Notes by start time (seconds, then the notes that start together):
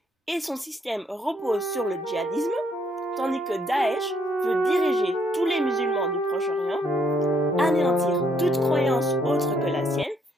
1.34 G4
2.03 A#4
2.72 F4
3.76 G4
4.09 F#4
5.13 A4
5.47 G4
6.17 G4
6.84 D3 F4
7.19 G4
7.52 F3 A4
7.87 F4
8.20 C3 G4
8.56 A4
8.89 G4
9.21 D3 F4
9.56 C#3 E4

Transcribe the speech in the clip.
et son système repose sur le djihadisme, tandis que Daesh veut diriger tous les musulmans du Proche-Orient, anéantir toute croyance autre que la sienne